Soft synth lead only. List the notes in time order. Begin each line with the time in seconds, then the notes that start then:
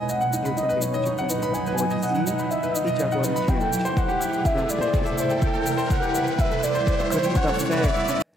Already playing: G#5
0.10 F#5
0.57 D#5
0.82 C#5
1.29 B4
1.53 G#5
2.02 F#5
2.51 E5
2.75 D#5
3.23 B4
3.49 G5
3.97 F#5
4.46 E5
4.70 D5
5.20 C5
5.43 G5
5.91 F#5
6.40 E5
6.63 D5
7.11 C5
7.36 F#5
7.78 F#5
7.85 E5